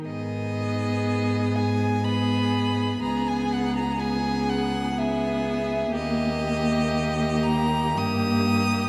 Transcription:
X:1
M:3/4
L:1/16
Q:1/4=61
K:G#m
V:1 name="Violin"
d6 g2 b4 | a g f a g2 f2 e4 | d6 a2 d'4 |]
V:2 name="Violin"
G8 G4 | G4 G4 G4 | =G8 G4 |]
V:3 name="Viola"
B,8 B,4 | B,4 B,4 B,4 | A,8 A,4 |]
V:4 name="Cello" clef=bass
G,,12 | C,,12 | D,,8 =G,,4 |]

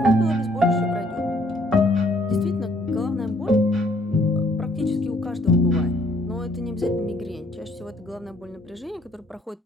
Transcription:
X:1
M:3/4
L:1/8
Q:1/4=91
K:Ab
V:1 name="Felt piano"
g2 f3 z | e6 | c4 z2 | z4 [FBc]2- |
[FBc]6 |]
V:2 name="Felt piano" clef=bass
=A,,2 F,2 C2 | G,,2 G,2 [CE]2 | A,,2 E,2 [CE]2 | [B,,,F,,]6- |
[B,,,F,,]6 |]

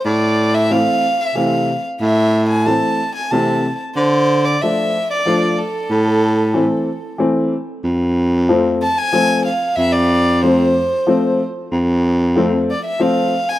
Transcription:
X:1
M:3/4
L:1/16
Q:1/4=93
K:Flyd
V:1 name="Violin"
d3 e f3 e f3 z | e3 ^g a3 g a3 z | c3 d e3 d3 A2- | A8 z4 |
z6 a ^g3 f2 | e d3 c6 z2 | z6 d e f3 ^g |]
V:2 name="Upright piano"
z4 [E,A,C]2 z2 [E,A,C]2 z2 | z4 [E,A,C]2 z2 [E,A,C]2 z2 | z4 [F,A,D]2 z2 [F,A,D]2 z2 | z4 [E,A,C]2 z2 [E,A,C]2 z2 |
z4 [F,A,C]2 z2 [F,A,C]2 z2 | z4 [F,A,C]2 z2 [F,A,C]2 z2 | z4 [F,A,C]2 z2 [F,A,C]2 z2 |]
V:3 name="Baritone saxophone" clef=bass
A,,8 C,4 | A,,8 C,4 | D,6 z2 F,4 | A,,8 z4 |
F,,12 | F,,12 | F,,8- F,,2 z2 |]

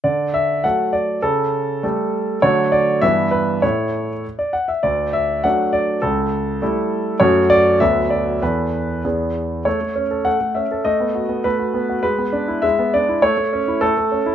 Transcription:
X:1
M:2/4
L:1/16
Q:1/4=100
K:D
V:1 name="Grand piano"
d2 e2 f2 d2 | A8 | c2 d2 e2 B2 | c4 z d f e |
d2 e2 f2 d2 | A8 | [K:A] c2 d2 e2 d2 | B4 z4 |
c4 f2 e2 | ^d4 B4 | B4 e2 d2 | c4 A4 |]
V:2 name="Grand piano"
D,4 [F,A,A]4 | C,4 [G,A,A]4 | [D,F,A,A]4 [G,,E,B,E]4 | [A,,A,E]4 z4 |
D,,4 [F,A,D]4 | C,,4 [G,A,E]4 | [K:A] [F,,F,A,F]4 [D,,F,B,A]4 | [E,,E,B,A]4 [E,,E,B,G]4 |
A, A, C A A, A, C A | A, B, F B, A, F B, F | G, B, D E G, B, D E | A, A, C E A, A, C E |]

